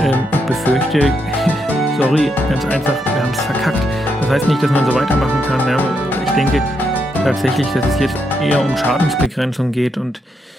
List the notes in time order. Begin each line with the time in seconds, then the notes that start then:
Already playing: A2 E3 B4 C#5 A5
0.13 B4 C#5 A5, pandeiro, tamborim, maracas
0.32 A2 E3 B3 C#4 A4 B4 C#5 A5, pandeiro, tamborim, maracas, surdo
0.51 B4 C#5 A5, pandeiro, maracas, surdo
0.65 F#5, muted cavaquinho stroke, pandeiro, tamborim, maracas, surdo
0.80 E3 B3 C#4 B4 C#5 G5 A5, pandeiro, tamborim, maracas, surdo
1.01 A2 E3 A4 B4 C#5 F#5 A5, pandeiro, maracas, surdo
1.19 pandeiro, maracas
1.33 E3 B3 C#4 A4 B4 C#5 E5 A5, pandeiro, tamborim, maracas
1.49 B4 C#5 A5, pandeiro, maracas, surdo
1.68 D3 A3 B3 D4 F#4 A4 B4 F#5, pandeiro, maracas, surdo
1.87 A4 B4 F#5, pandeiro, maracas
2.01 A3 B3 F#4 D5, muted cavaquinho stroke, pandeiro, tamborim, maracas
2.17 A4 B4 C#5 F#5, pandeiro, maracas, surdo
2.37 A2 D3 A3 B3 D4 F#4 A4 B4 F#5, pandeiro, tamborim, maracas, surdo
2.56 A4 B4 F#5, pandeiro, maracas
2.68 E5, pandeiro, maracas
2.84 A4 B4 D5 F#5, pandeiro, tamborim, maracas
3.05 A2 D3 A3 B3 D4 F#4 A4 B4 F#5, pandeiro, tamborim, maracas, surdo
3.23 A4 B4 F#5, pandeiro, maracas, surdo
3.37 C#5, muted cavaquinho stroke, pandeiro, tamborim, maracas, surdo
3.53 A3 B3 F#4 A4 B4 F#5, pandeiro, tamborim, maracas, surdo
3.73 A2 D4 A4 B4 F#5, pandeiro, maracas, surdo
3.92 pandeiro, maracas
4.05 A3 B3 D4 F#4 A4 B4 F#5, pandeiro, tamborim, maracas
4.21 A4 B4 F#5, pandeiro, maracas, surdo
4.41 D3 A3 B3 D4 F#4 A4 B4 D5, pandeiro, maracas, surdo
4.59 A4 B4 D5, pandeiro, maracas
4.75 A3 B3 F#4, muted cavaquinho stroke, pandeiro, tamborim
4.89 A4 B4 D5, pandeiro, maracas, surdo
5.10 D3 A3 B3 D4 F#4 A4 B4 D5, pandeiro, tamborim, maracas, surdo
5.27 A4 B4 D5, pandeiro, maracas
5.43 pandeiro
5.58 A4 B4 D5, pandeiro, tamborim, maracas
5.77 D3 F#3 A3 B3 D4 F#4 A4 B4 D5, pandeiro, tamborim, maracas, surdo
5.96 A4 B4 D5, pandeiro, maracas, surdo
6.10 F#5, muted cavaquinho stroke, pandeiro, tamborim, maracas, surdo
6.26 A3 B3 A4 B4 D5 G5, pandeiro, tamborim, maracas, surdo
6.45 D3 F#3 D4 A4 B4 D5, pandeiro, maracas, surdo
6.66 pandeiro, maracas
6.78 A3 B3 D4 F#4 A4 B4 D5 F#5, pandeiro, tamborim
6.93 A4 B4 D5, pandeiro, maracas, surdo
7.13 G2 G3 B3 D4 F#4 G4 B4 D5 E5, pandeiro, maracas, surdo
7.32 G4 B4 D5, pandeiro, maracas
7.47 B3 D4 F#4 F#5, muted cavaquinho stroke, pandeiro, tamborim
7.62 G4 B4 D5, pandeiro, maracas, surdo
7.82 G2 D3 B3 D4 F#4 G4 B4 D5, pandeiro, tamborim, maracas, surdo
8.00 G4 B4 D5, pandeiro, maracas
8.16 C#5, pandeiro
8.30 G4 B4 D5, pandeiro, tamborim, maracas
8.50 D3 G3 B3 D4 F#4 G4 B4 D5 E5, pandeiro, tamborim, maracas, surdo
8.68 G4 B4 D5, pandeiro, maracas, surdo
8.84 F#5, muted cavaquinho stroke, pandeiro, tamborim, maracas, surdo
8.99 B3 D4 F#4 G4 B4 D5, pandeiro, tamborim, maracas, surdo
9.18 G2 D3 B3 D4 F#4 G4 B4 D5, pandeiro, maracas, surdo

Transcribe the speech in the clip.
Ähm, und befürchte, sorry, ganz einfach, wir haben es verkackt. Das heißt nicht, dass man so weitermachen kann. Ja. Ich denke, tatsächlich, dass es jetzt eher um Schadensbegrenzung geht und